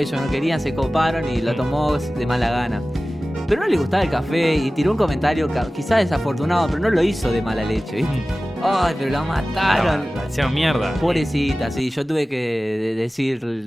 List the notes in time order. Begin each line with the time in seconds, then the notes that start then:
Already playing: D#3 F#3 G#3 B3 D#4 F#4 B4
0.00 D#3 F#3 G#3 B3 F#4 G#4, closed hi-hat, muted conga
0.15 G#3 F#4 B4, muted clean electric guitar stroke, closed hi-hat, high conga
0.29 muted clean electric guitar stroke, kick, snare, muted conga
0.42 muted clean electric guitar stroke, closed hi-hat
0.55 G1 B3 F#4 G#4, open hi-hat
0.69 B3 F#4 G#4, closed hi-hat
0.82 G#1 D#3 F#3 G#3 B3 F#4 G#4, kick, closed hi-hat, muted conga
0.95 snare, closed hi-hat, high conga
1.09 G#1 B3 F#4 A#4, closed hi-hat
1.22 G#3 B3 F#4 G#4 B4, closed hi-hat
1.35 kick, snare, muted conga
1.48 B3 F#4 A#4, closed hi-hat
1.61 B1 G#3 F#4 B4, muted clean electric guitar stroke, closed hi-hat, muted conga, high conga, low conga
1.75 muted clean electric guitar stroke, closed hi-hat
1.88 D#2 G#3 F#4 B4, muted clean electric guitar stroke, kick, closed hi-hat, muted conga, low conga
2.02 B3 F#4 G#4, closed hi-hat
2.15 B1 D#3 F#3 G#3 B3 F#4 G#4, closed hi-hat, muted conga
2.29 G#3 F#4 B4, closed hi-hat, high conga
2.42 G#1, muted clean electric guitar stroke, kick, snare, muted conga
2.56 B3 F#4 G#4, closed hi-hat
2.69 D2 B3 F#4 G#4, open hi-hat, muted conga
2.81 muted clean electric guitar stroke, closed hi-hat
2.95 D#2 D#3 F#3 G#3 C#4 F4 F#4 G#4, kick, closed hi-hat
3.08 muted clean electric guitar stroke, snare, closed hi-hat, high conga
3.21 D#2 C#4 F#4 A#4, closed hi-hat, muted conga
3.34 F#3 C#4 F4 F#4 G#4 A#4, closed hi-hat
3.48 muted clean electric guitar stroke, kick, snare, muted conga
3.61 C#4 F#4 A#4, closed hi-hat
3.74 F#2 F#3 F4 A#4, closed hi-hat, high conga, low conga
3.88 muted clean electric guitar stroke, closed hi-hat
4.02 C#2 F#3 F4 A#4, muted clean electric guitar stroke, kick, closed hi-hat, muted conga, low conga
4.15 C#4 F#4 G#4, closed hi-hat
4.28 D#3 F#3 G#3 C#4 F4 F#4 G#4, closed hi-hat, muted conga
4.41 F#3 F4 A#4, muted clean electric guitar stroke, closed hi-hat, high conga
4.55 muted clean electric guitar stroke, kick, snare, muted conga
4.68 muted clean electric guitar stroke, closed hi-hat
4.82 D2 C#4 F#4 G#4, open hi-hat
4.95 C#4 F#4 G#4, closed hi-hat
5.08 D#2 D#3 F#3 G#3 C#4 D#4 F#4 G#4 A#4, kick, closed hi-hat
5.16 F4
5.21 muted clean electric guitar stroke, closed hi-hat, high conga
5.35 D#2 C#4 F#4 A#4, closed hi-hat, muted conga, high conga
5.48 F#3 C#4 F4 F#4 G#4 A#4, closed hi-hat
5.62 muted clean electric guitar stroke, kick, snare
5.75 C#4 F#4 A#4, closed hi-hat
5.88 F#2 F#3 F4 A#4, muted clean electric guitar stroke, closed hi-hat, muted conga, high conga, low conga
6.02 muted clean electric guitar stroke, closed hi-hat
6.15 A#2 F#3 F4 A#4, muted clean electric guitar stroke, kick, closed hi-hat, muted conga, low conga
6.28 C#4 F#4 G#4, closed hi-hat
6.41 F#2 D#3 F#3 G#3 C#4 E4 F#4 G#4 F5, closed hi-hat, muted conga
6.49 F4
6.55 F#3 F4 A#4, muted clean electric guitar stroke, closed hi-hat, high conga
6.69 D#2 D#5, muted clean electric guitar stroke, kick, snare, muted conga
6.82 muted clean electric guitar stroke, closed hi-hat
6.95 G1 C#4 F#4 G#4, open hi-hat, muted conga
7.09 C#4 F#4 G#4, closed hi-hat
7.22 G#1 D#3 F#3 G#3 B3 D#4 F#4 G#4 B4 F#5, kick, closed hi-hat
7.35 muted clean electric guitar stroke, snare, closed hi-hat, high conga
7.48 G#1 B3 F4 F#4 A#4 F5, closed hi-hat, muted conga
7.62 G#3 B3 F#4 G#4 B4, closed hi-hat
7.76 muted clean electric guitar stroke, kick, snare, muted conga
7.89 B3 F#4 A#4, closed hi-hat
8.02 B1 G#3 D#4 F#4 B4 D#5, closed hi-hat, muted conga, high conga, low conga
8.15 muted clean electric guitar stroke, closed hi-hat
8.29 F#1 G#3 F#4 B4, muted clean electric guitar stroke, kick, closed hi-hat, muted conga, low conga
8.42 B3 F#4 G#4, closed hi-hat
8.55 D#3 F#3 G#3 B3 C#4 F#4 G#4 C#5, closed hi-hat
8.69 G#3 F#4 B4, muted clean electric guitar stroke, closed hi-hat, high conga
8.82 B3 B4, muted clean electric guitar stroke, kick, snare, muted conga
8.95 B3 B4, muted clean electric guitar stroke, closed hi-hat
9.09 G1 B3 D#4 F#4 G#4 D#5, open hi-hat, muted conga
9.22 B3 C#4 F#4 G#4 C#5, closed hi-hat
9.35 G#1 D#3 F#3 G#3 B3 D#4 F#4 G#4 D#5, kick, closed hi-hat, muted conga
9.49 muted clean electric guitar stroke, closed hi-hat, high conga
9.62 G#1 B3 F#4 A#4, closed hi-hat, muted conga
9.75 G#3 B3 F#4 G#4 B4, closed hi-hat
9.89 kick, snare, muted conga
10.02 B3 F#4 A#4, closed hi-hat
10.15 B1 G#3 F#4 B4, closed hi-hat, muted conga, high conga, low conga
10.28 muted clean electric guitar stroke, closed hi-hat
10.42 D#2 G#3 D#4 F#4 B4 D#5, muted clean electric guitar stroke, kick, closed hi-hat, muted conga, low conga
10.55 B3 C#4 F#4 G#4 C#5, closed hi-hat
10.68 B1 D#3 F#3 G#3 B3 F#4 G#4 B4, closed hi-hat, muted conga
10.82 G#3 F#4 B4, muted clean electric guitar stroke, closed hi-hat, high conga
10.95 G#1, muted clean electric guitar stroke, kick, snare, muted conga
11.09 muted clean electric guitar stroke, closed hi-hat
11.22 D2 B3 F#4 G#4, open hi-hat
11.35 B3 F#4 G#4, closed hi-hat
11.48 D#2 D#3 F#3 G#3 C#4 F4 F#4 G#4 F#5, kick, closed hi-hat, muted conga
11.62 muted clean electric guitar stroke, snare, closed hi-hat, high conga
11.75 D#2 C#4 F4 F#4 A#4 F5, closed hi-hat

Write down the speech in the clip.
Ellos no querían, se coparon y lo Mm. tomó de mala gana. Pero no le gustaba el café y tiró un comentario quizás desafortunado, pero no lo hizo de mala leche, ¿viste? Mm. Ay, pero la La, mataron. la hicieron mierda. Pobrecita, sí, yo tuve que de- decir,